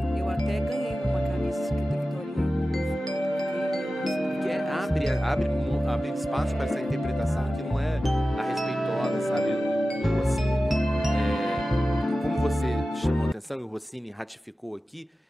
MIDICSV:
0, 0, Header, 1, 8, 480
1, 0, Start_track
1, 0, Tempo, 667408
1, 22, Time_signature, 4, 2, 24, 8
1, 9581, End_track
2, 0, Start_track
2, 0, Title_t, "Vibraphone"
2, 0, Program_c, 0, 11
2, 0, Note_on_c, 0, 77, 91
2, 244, Note_off_c, 0, 77, 0
2, 284, Note_on_c, 0, 74, 74
2, 497, Note_off_c, 0, 74, 0
2, 517, Note_on_c, 0, 74, 72
2, 1441, Note_off_c, 0, 74, 0
2, 1969, Note_on_c, 0, 72, 79
2, 2180, Note_off_c, 0, 72, 0
2, 2207, Note_on_c, 0, 74, 94
2, 2432, Note_off_c, 0, 74, 0
2, 2441, Note_on_c, 0, 74, 85
2, 2679, Note_off_c, 0, 74, 0
2, 2685, Note_on_c, 0, 72, 80
2, 2921, Note_off_c, 0, 72, 0
2, 2923, Note_on_c, 0, 75, 102
2, 3642, Note_on_c, 0, 74, 84
2, 3654, Note_off_c, 0, 75, 0
2, 5523, Note_off_c, 0, 74, 0
2, 5793, Note_on_c, 0, 79, 100
2, 6166, Note_on_c, 0, 76, 94
2, 6177, Note_off_c, 0, 79, 0
2, 6504, Note_on_c, 0, 74, 78
2, 6514, Note_off_c, 0, 76, 0
2, 6730, Note_off_c, 0, 74, 0
2, 6739, Note_on_c, 0, 74, 88
2, 7092, Note_off_c, 0, 74, 0
2, 7123, Note_on_c, 0, 73, 74
2, 7466, Note_on_c, 0, 75, 80
2, 7472, Note_off_c, 0, 73, 0
2, 7686, Note_off_c, 0, 75, 0
2, 7702, Note_on_c, 0, 76, 98
2, 7944, Note_on_c, 0, 77, 94
2, 7948, Note_off_c, 0, 76, 0
2, 9352, Note_off_c, 0, 77, 0
2, 9581, End_track
3, 0, Start_track
3, 0, Title_t, "String section"
3, 0, Program_c, 1, 48
3, 23, Note_on_c, 1, 60, 74
3, 23, Note_on_c, 1, 77, 84
3, 24, Note_on_c, 1, 69, 69
3, 1674, Note_off_c, 1, 60, 0
3, 1674, Note_off_c, 1, 77, 0
3, 1675, Note_off_c, 1, 69, 0
3, 1699, Note_on_c, 1, 79, 96
3, 1700, Note_on_c, 1, 60, 91
3, 1701, Note_on_c, 1, 70, 83
3, 3832, Note_off_c, 1, 79, 0
3, 3833, Note_off_c, 1, 60, 0
3, 3833, Note_off_c, 1, 70, 0
3, 3859, Note_on_c, 1, 77, 77
3, 3860, Note_on_c, 1, 62, 74
3, 3861, Note_on_c, 1, 72, 68
3, 5751, Note_off_c, 1, 77, 0
3, 5752, Note_off_c, 1, 62, 0
3, 5752, Note_off_c, 1, 72, 0
3, 5781, Note_on_c, 1, 64, 69
3, 5782, Note_on_c, 1, 76, 77
3, 6486, Note_off_c, 1, 64, 0
3, 6487, Note_off_c, 1, 76, 0
3, 6498, Note_on_c, 1, 67, 77
3, 6499, Note_on_c, 1, 79, 86
3, 7204, Note_off_c, 1, 67, 0
3, 7205, Note_off_c, 1, 79, 0
3, 7215, Note_on_c, 1, 69, 82
3, 7215, Note_on_c, 1, 81, 82
3, 7688, Note_off_c, 1, 69, 0
3, 7688, Note_off_c, 1, 81, 0
3, 7695, Note_on_c, 1, 84, 89
3, 7697, Note_on_c, 1, 72, 75
3, 8637, Note_off_c, 1, 84, 0
3, 8638, Note_off_c, 1, 72, 0
3, 8655, Note_on_c, 1, 69, 85
3, 8656, Note_on_c, 1, 81, 83
3, 9362, Note_off_c, 1, 69, 0
3, 9362, Note_off_c, 1, 81, 0
3, 9380, Note_on_c, 1, 70, 96
3, 9381, Note_on_c, 1, 82, 99
3, 9581, Note_off_c, 1, 70, 0
3, 9581, Note_off_c, 1, 82, 0
3, 9581, End_track
4, 0, Start_track
4, 0, Title_t, "Reed electric piano"
4, 0, Program_c, 2, 4
4, 0, Control_c, 2, 64, 127
4, 18, Note_on_c, 2, 57, 67
4, 22, Note_on_c, 2, 62, 63
4, 25, Note_on_c, 2, 60, 58
4, 27, Note_on_c, 2, 65, 61
4, 30, Note_on_c, 2, 72, 75
4, 32, Control_c, 2, 64, 0
4, 144, Control_c, 2, 64, 127
4, 826, Note_off_c, 2, 57, 0
4, 828, Note_off_c, 2, 62, 0
4, 829, Note_off_c, 2, 60, 0
4, 830, Note_off_c, 2, 65, 0
4, 832, Note_off_c, 2, 72, 0
4, 981, Note_on_c, 2, 57, 62
4, 985, Note_on_c, 2, 62, 62
4, 987, Note_on_c, 2, 60, 61
4, 991, Note_on_c, 2, 65, 55
4, 994, Note_on_c, 2, 69, 66
4, 1697, Note_off_c, 2, 60, 0
4, 1700, Note_on_c, 2, 55, 85
4, 1701, Note_off_c, 2, 65, 0
4, 1702, Note_off_c, 2, 57, 0
4, 1704, Note_off_c, 2, 62, 0
4, 1705, Note_on_c, 2, 60, 77
4, 1708, Note_off_c, 2, 69, 0
4, 1709, Note_on_c, 2, 63, 77
4, 1710, Note_on_c, 2, 65, 71
4, 1712, Control_c, 2, 64, 0
4, 1716, Note_on_c, 2, 70, 85
4, 1827, Control_c, 2, 64, 127
4, 2507, Note_off_c, 2, 55, 0
4, 2510, Note_off_c, 2, 60, 0
4, 2512, Note_off_c, 2, 63, 0
4, 2512, Note_off_c, 2, 65, 0
4, 2515, Note_off_c, 2, 70, 0
4, 2901, Note_on_c, 2, 55, 64
4, 2907, Note_on_c, 2, 60, 64
4, 2908, Note_on_c, 2, 63, 63
4, 2911, Note_on_c, 2, 65, 61
4, 2916, Note_on_c, 2, 70, 71
4, 3707, Note_off_c, 2, 55, 0
4, 3710, Note_off_c, 2, 60, 0
4, 3711, Note_off_c, 2, 63, 0
4, 3713, Note_off_c, 2, 65, 0
4, 3715, Note_off_c, 2, 70, 0
4, 3859, Note_on_c, 2, 57, 66
4, 3864, Note_on_c, 2, 60, 61
4, 3867, Note_on_c, 2, 62, 62
4, 3870, Note_on_c, 2, 65, 65
4, 3873, Control_c, 2, 64, 0
4, 3874, Note_on_c, 2, 72, 77
4, 4006, Control_c, 2, 64, 127
4, 4584, Note_on_c, 2, 75, 64
4, 4666, Note_off_c, 2, 57, 0
4, 4669, Note_off_c, 2, 60, 0
4, 4670, Note_off_c, 2, 62, 0
4, 4672, Note_off_c, 2, 65, 0
4, 4674, Note_off_c, 2, 72, 0
4, 4807, Note_off_c, 2, 75, 0
4, 4819, Note_on_c, 2, 57, 76
4, 4822, Note_on_c, 2, 60, 68
4, 4824, Note_on_c, 2, 77, 60
4, 4825, Note_on_c, 2, 62, 67
4, 4827, Note_on_c, 2, 65, 69
4, 4831, Note_on_c, 2, 72, 87
4, 5046, Note_off_c, 2, 77, 0
4, 5065, Note_on_c, 2, 77, 63
4, 5287, Note_off_c, 2, 77, 0
4, 5306, Note_on_c, 2, 79, 65
4, 5527, Note_off_c, 2, 79, 0
4, 5541, Note_on_c, 2, 81, 61
4, 5626, Note_off_c, 2, 57, 0
4, 5627, Note_off_c, 2, 60, 0
4, 5629, Note_off_c, 2, 62, 0
4, 5630, Note_off_c, 2, 65, 0
4, 5632, Note_off_c, 2, 72, 0
4, 5765, Note_off_c, 2, 81, 0
4, 5774, Note_on_c, 2, 57, 67
4, 5778, Note_on_c, 2, 62, 64
4, 5780, Note_on_c, 2, 64, 64
4, 5786, Note_on_c, 2, 67, 62
4, 5788, Note_on_c, 2, 72, 77
4, 5791, Control_c, 2, 64, 0
4, 5897, Control_c, 2, 64, 127
4, 6391, Note_off_c, 2, 57, 0
4, 6393, Note_off_c, 2, 62, 0
4, 6394, Note_off_c, 2, 64, 0
4, 6397, Note_off_c, 2, 67, 0
4, 6398, Note_off_c, 2, 72, 0
4, 6495, Note_on_c, 2, 57, 61
4, 6498, Note_on_c, 2, 62, 57
4, 6501, Note_on_c, 2, 64, 54
4, 6507, Note_on_c, 2, 67, 59
4, 6507, Note_on_c, 2, 72, 68
4, 6703, Note_off_c, 2, 57, 0
4, 6704, Note_off_c, 2, 62, 0
4, 6706, Note_off_c, 2, 64, 0
4, 6709, Note_off_c, 2, 67, 0
4, 6709, Note_off_c, 2, 72, 0
4, 6735, Note_on_c, 2, 57, 65
4, 6740, Note_on_c, 2, 62, 62
4, 6746, Note_on_c, 2, 64, 62
4, 6748, Note_on_c, 2, 67, 61
4, 6749, Note_on_c, 2, 72, 76
4, 7209, Note_off_c, 2, 57, 0
4, 7217, Note_on_c, 2, 57, 77
4, 7219, Note_off_c, 2, 67, 0
4, 7220, Note_off_c, 2, 62, 0
4, 7221, Note_on_c, 2, 61, 67
4, 7223, Note_off_c, 2, 64, 0
4, 7225, Note_off_c, 2, 72, 0
4, 7226, Note_on_c, 2, 65, 62
4, 7228, Note_on_c, 2, 67, 64
4, 7229, Control_c, 2, 64, 0
4, 7231, Note_on_c, 2, 73, 82
4, 7369, Control_c, 2, 64, 127
4, 7629, Note_off_c, 2, 57, 0
4, 7630, Note_off_c, 2, 61, 0
4, 7633, Note_off_c, 2, 65, 0
4, 7634, Note_off_c, 2, 67, 0
4, 7636, Note_off_c, 2, 73, 0
4, 7695, Note_on_c, 2, 57, 71
4, 7701, Note_on_c, 2, 62, 66
4, 7702, Note_on_c, 2, 60, 64
4, 7708, Note_on_c, 2, 65, 62
4, 7710, Control_c, 2, 64, 0
4, 7711, Note_on_c, 2, 72, 77
4, 7841, Control_c, 2, 64, 127
4, 8311, Note_off_c, 2, 57, 0
4, 8314, Note_off_c, 2, 60, 0
4, 8314, Note_off_c, 2, 62, 0
4, 8317, Note_off_c, 2, 65, 0
4, 8319, Note_off_c, 2, 72, 0
4, 8414, Note_on_c, 2, 57, 62
4, 8417, Note_on_c, 2, 62, 54
4, 8421, Note_on_c, 2, 64, 56
4, 8424, Note_on_c, 2, 65, 56
4, 8426, Note_on_c, 2, 72, 68
4, 8621, Note_off_c, 2, 57, 0
4, 8623, Note_off_c, 2, 62, 0
4, 8625, Note_off_c, 2, 64, 0
4, 8627, Note_off_c, 2, 65, 0
4, 8628, Note_off_c, 2, 72, 0
4, 8652, Note_on_c, 2, 57, 88
4, 8655, Note_on_c, 2, 62, 72
4, 8658, Note_on_c, 2, 60, 76
4, 8663, Note_on_c, 2, 65, 77
4, 8664, Note_on_c, 2, 74, 91
4, 9370, Note_off_c, 2, 65, 0
4, 9372, Note_on_c, 2, 58, 85
4, 9375, Note_off_c, 2, 57, 0
4, 9375, Note_on_c, 2, 63, 74
4, 9376, Note_off_c, 2, 62, 0
4, 9378, Note_off_c, 2, 60, 0
4, 9379, Note_on_c, 2, 65, 76
4, 9381, Note_off_c, 2, 74, 0
4, 9383, Note_on_c, 2, 67, 77
4, 9385, Note_on_c, 2, 72, 99
4, 9387, Control_c, 2, 64, 0
4, 9514, Control_c, 2, 64, 127
4, 9581, Note_off_c, 2, 58, 0
4, 9581, Note_off_c, 2, 63, 0
4, 9581, Note_off_c, 2, 65, 0
4, 9581, Note_off_c, 2, 67, 0
4, 9581, Note_off_c, 2, 72, 0
4, 9581, End_track
5, 0, Start_track
5, 0, Title_t, "String machine"
5, 0, Program_c, 3, 50
5, 23, Note_on_c, 3, 50, 72
5, 24, Note_on_c, 3, 65, 83
5, 25, Note_on_c, 3, 60, 68
5, 25, Note_on_c, 3, 62, 71
5, 1686, Note_off_c, 3, 50, 0
5, 1687, Note_off_c, 3, 62, 0
5, 1708, Note_on_c, 3, 51, 79
5, 1709, Note_on_c, 3, 67, 73
5, 3844, Note_off_c, 3, 51, 0
5, 3844, Note_off_c, 3, 67, 0
5, 3867, Note_on_c, 3, 50, 76
5, 3867, Note_on_c, 3, 57, 68
5, 5754, Note_off_c, 3, 60, 0
5, 5754, Note_off_c, 3, 65, 0
5, 5765, Note_off_c, 3, 50, 0
5, 5765, Note_off_c, 3, 57, 0
5, 5784, Note_on_c, 3, 62, 72
5, 5785, Note_on_c, 3, 57, 70
5, 5787, Note_on_c, 3, 64, 88
5, 5788, Note_on_c, 3, 48, 82
5, 7207, Note_off_c, 3, 62, 0
5, 7209, Note_off_c, 3, 48, 0
5, 7209, Note_off_c, 3, 64, 0
5, 7228, Note_on_c, 3, 61, 81
5, 7229, Note_on_c, 3, 55, 71
5, 7682, Note_off_c, 3, 57, 0
5, 7699, Note_off_c, 3, 61, 0
5, 7700, Note_off_c, 3, 55, 0
5, 7708, Note_on_c, 3, 60, 77
5, 7709, Note_on_c, 3, 50, 80
5, 7710, Note_on_c, 3, 62, 72
5, 7711, Note_on_c, 3, 65, 91
5, 9366, Note_off_c, 3, 50, 0
5, 9367, Note_off_c, 3, 62, 0
5, 9367, Note_off_c, 3, 65, 0
5, 9378, Note_on_c, 3, 65, 68
5, 9383, Note_on_c, 3, 67, 82
5, 9384, Note_on_c, 3, 63, 75
5, 9581, Note_off_c, 3, 60, 0
5, 9581, Note_off_c, 3, 63, 0
5, 9581, Note_off_c, 3, 65, 0
5, 9581, Note_off_c, 3, 67, 0
5, 9581, End_track
6, 0, Start_track
6, 0, Title_t, "Horn section"
6, 0, Program_c, 4, 61
6, 5782, Note_on_c, 4, 55, 68
6, 5782, Note_on_c, 4, 64, 76
6, 5783, Note_on_c, 4, 57, 70
6, 6957, Note_off_c, 4, 55, 0
6, 6957, Note_off_c, 4, 57, 0
6, 6957, Note_off_c, 4, 64, 0
6, 7219, Note_on_c, 4, 53, 64
6, 7219, Note_on_c, 4, 65, 65
6, 7221, Note_on_c, 4, 61, 62
6, 7455, Note_off_c, 4, 53, 0
6, 7455, Note_off_c, 4, 65, 0
6, 7456, Note_off_c, 4, 61, 0
6, 7700, Note_on_c, 4, 57, 65
6, 7702, Note_on_c, 4, 53, 76
6, 7702, Note_on_c, 4, 62, 82
6, 9110, Note_off_c, 4, 57, 0
6, 9111, Note_off_c, 4, 53, 0
6, 9111, Note_off_c, 4, 62, 0
6, 9380, Note_on_c, 4, 58, 71
6, 9380, Note_on_c, 4, 60, 75
6, 9381, Note_on_c, 4, 63, 84
6, 9581, Note_off_c, 4, 58, 0
6, 9581, Note_off_c, 4, 60, 0
6, 9581, Note_off_c, 4, 63, 0
6, 9581, End_track
7, 0, Start_track
7, 0, Title_t, "Fingered electric bass"
7, 0, Program_c, 5, 33
7, 29, Note_on_c, 5, 38, 102
7, 222, Note_off_c, 5, 38, 0
7, 268, Note_on_c, 5, 38, 83
7, 462, Note_off_c, 5, 38, 0
7, 751, Note_on_c, 5, 36, 75
7, 1057, Note_off_c, 5, 36, 0
7, 1228, Note_on_c, 5, 38, 78
7, 1339, Note_off_c, 5, 38, 0
7, 1367, Note_on_c, 5, 50, 88
7, 1561, Note_off_c, 5, 50, 0
7, 1710, Note_on_c, 5, 39, 88
7, 2099, Note_off_c, 5, 39, 0
7, 3528, Note_on_c, 5, 39, 80
7, 3608, Note_off_c, 5, 39, 0
7, 3627, Note_on_c, 5, 36, 81
7, 3821, Note_off_c, 5, 36, 0
7, 3866, Note_on_c, 5, 38, 103
7, 4061, Note_off_c, 5, 38, 0
7, 4105, Note_on_c, 5, 38, 98
7, 4300, Note_off_c, 5, 38, 0
7, 4585, Note_on_c, 5, 38, 78
7, 4780, Note_off_c, 5, 38, 0
7, 4964, Note_on_c, 5, 50, 82
7, 5045, Note_off_c, 5, 50, 0
7, 5064, Note_on_c, 5, 38, 71
7, 5177, Note_off_c, 5, 38, 0
7, 5202, Note_on_c, 5, 39, 74
7, 5284, Note_off_c, 5, 39, 0
7, 5303, Note_on_c, 5, 38, 86
7, 5416, Note_off_c, 5, 38, 0
7, 5544, Note_on_c, 5, 34, 69
7, 5739, Note_off_c, 5, 34, 0
7, 5782, Note_on_c, 5, 36, 96
7, 5977, Note_off_c, 5, 36, 0
7, 7221, Note_on_c, 5, 33, 92
7, 7334, Note_off_c, 5, 33, 0
7, 7361, Note_on_c, 5, 36, 90
7, 7442, Note_off_c, 5, 36, 0
7, 7462, Note_on_c, 5, 36, 80
7, 7657, Note_off_c, 5, 36, 0
7, 7701, Note_on_c, 5, 38, 105
7, 7896, Note_off_c, 5, 38, 0
7, 7940, Note_on_c, 5, 38, 89
7, 8135, Note_off_c, 5, 38, 0
7, 8421, Note_on_c, 5, 36, 89
7, 8616, Note_off_c, 5, 36, 0
7, 8900, Note_on_c, 5, 38, 81
7, 9209, Note_off_c, 5, 38, 0
7, 9379, Note_on_c, 5, 39, 91
7, 9581, Note_off_c, 5, 39, 0
7, 9581, End_track
8, 0, Start_track
8, 0, Title_t, "Muted fingered electric bass strokes"
8, 648, Note_on_c, 9, 29, 39
8, 720, Note_off_c, 9, 29, 0
8, 4486, Note_on_c, 9, 29, 41
8, 4558, Note_off_c, 9, 29, 0
8, 8323, Note_on_c, 9, 29, 45
8, 8395, Note_off_c, 9, 29, 0
8, 8801, Note_on_c, 9, 29, 47
8, 8873, Note_off_c, 9, 29, 0
8, 9581, End_track
0, 0, End_of_file